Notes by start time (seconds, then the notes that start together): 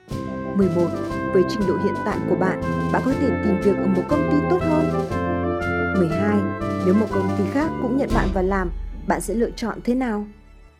0.10 C2 E4 C5, concert bass drum, snare, crash
0.27 G3 C4 E4
0.44 G3 C4 E4
0.61 G1 E4 E5, concert bass drum, snare
0.77 G3 C4 E4
0.93 G3 C4 E4 D5
1.09 C2 C5, concert bass drum, snare
1.27 G3 C4 E4
1.45 G3 C4 E4
1.60 G1 D4 B4, concert bass drum, snare
1.77 G3 C4 E4
1.94 G3 C4 E4, snare
2.10 A1 C4 E4 A4 C5, concert bass drum, snare
2.27 A3 C4 E4
2.43 A3 C4 E4
2.61 E2 C5, concert bass drum, snare
2.77 A3 C4 E4
2.93 A3 C4 E4
3.10 F2 D4 F4 A4, concert bass drum, snare
3.28 A3 C4 F4
3.44 A3 C4 F4
3.60 C2 C4, concert bass drum, snare
3.77 A3 C4 F4
3.94 A3 C4 F4, snare
4.10 E2 E4 G4 C5, concert bass drum, snare, crash
4.27 G3 C4 G4
4.44 G3 C4 G4
4.60 E2 G4 E5, concert bass drum, snare
4.76 G3 C4 G4
4.93 G3 C4 G4 D5
5.09 F2 F4 A4 C5 D5, concert bass drum, snare
5.27 A3 D4 F4
5.43 A3 D4 F4 D5
5.60 F2 F5, concert bass drum, snare
5.77 A3 D4 F4
5.94 A3 D4 F4 D5, snare
6.08 G2 E4 E5, concert bass drum, snare
6.27 G3 C4 E4 C5
6.45 G3 C4 E4
6.59 G2 E4 D5, concert bass drum, snare
6.77 G3 C4 E4
6.94 G3 C4 E4 C5
7.10 G2 G4 B4 F5, concert bass drum, snare
7.27 G3 D4 F4 D5
7.44 G3 D4 F4
7.60 D2 D4 B4, concert bass drum, snare
7.77 G3 D4 F4
7.94 G3 D4 F4
8.10 C2 G3 C4 E4 G4 C5 E5, concert bass drum, snare, crash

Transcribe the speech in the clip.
11. Với trình độ hiện tại của bạn, bạn có thể tìm việc ở một công ty tốt hơn. 12. Nếu một công ty khác cũng nhận bạn vào làm, bạn sẽ lựa chọn thế nào?